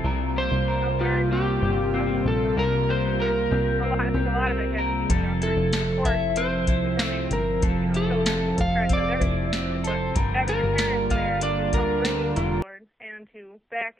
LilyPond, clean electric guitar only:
\new Staff \with { instrumentName = "Clean electric guitar" } { \time 4/4 \key f \major \tempo 4 = 95 <c bes'>8 g'8 bes'8 g'8 c'8 g'8 c'4 | <c bes'>8 g'8 bes'8 g'8 c'8 g'8 c'8 bes'8 | <f a'>8 e'8 a'8 e'8 c'8 e'8 c'4 | <f a'>8 e'8 a'4 c'8 e'8 c'8 a'8 |
<g bes'>8 f'8 bes'8 f'8 d'8 f'8 d'8 bes'8 | }